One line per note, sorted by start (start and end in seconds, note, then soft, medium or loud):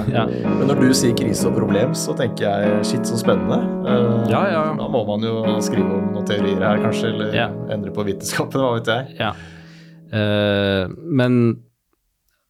0.00 0.43 G#3 medium
0.00 0.50 A3 medium
0.00 0.45 C#4 medium
0.00 0.52 E4 medium
0.00 0.46 G#4 loud
0.14 0.47 B1 medium
0.43 0.89 G#1 loud
0.43 0.73 F#3 medium
0.43 0.74 G#3 medium
0.43 0.71 C#4 medium
0.43 0.71 D#4 medium
0.43 0.72 G#4 medium
0.75 1.36 F#3 medium
0.75 1.37 G#3 medium
0.75 1.20 C#4 medium
0.75 1.21 D#4 medium
0.75 1.21 G#4 medium
0.94 1.06 F#1 medium
1.08 1.35 G#1 medium
1.37 1.67 C2 medium
1.37 1.75 F#3 medium
1.37 1.68 G#3 medium
1.37 1.62 C#4 medium
1.37 1.62 D#4 medium
1.37 1.62 G#4 medium
1.68 2.69 E3 medium
1.68 2.69 G#3 medium
1.68 2.64 C#4 medium
1.68 2.71 D#4 medium
1.68 2.65 G#4 medium
2.62 3.23 F#3 medium
2.62 3.15 A3 medium
2.62 3.16 C#4 medium
2.62 3.16 E4 medium
2.62 3.16 G#4 loud
3.24 3.94 F#3 medium
3.24 3.70 A3 medium
3.24 3.70 C#4 medium
3.24 3.70 E4 medium
3.24 3.71 G#4 medium
3.87 5.43 G#3 loud
3.87 5.50 A3 medium
3.87 5.44 C#4 medium
3.87 5.52 E4 medium
3.87 5.46 G#4 loud
5.43 5.73 F#3 medium
5.43 5.74 G#3 medium
5.43 5.71 C#4 medium
5.43 5.71 D#4 medium
5.43 5.72 G#4 medium
5.75 6.36 F#3 medium
5.75 6.37 G#3 medium
5.75 6.20 C#4 medium
5.75 6.21 D#4 medium
5.75 6.21 G#4 medium
6.37 6.75 F#3 medium
6.37 6.66 G#3 medium
6.37 6.62 C#4 medium
6.37 6.62 D#4 medium
6.37 6.62 G#4 medium
6.63 10.53 E3 medium
6.63 10.12 G#3 medium
6.70 10.16 C#4 medium
6.70 10.19 D#4 medium
6.77 10.22 G#4 medium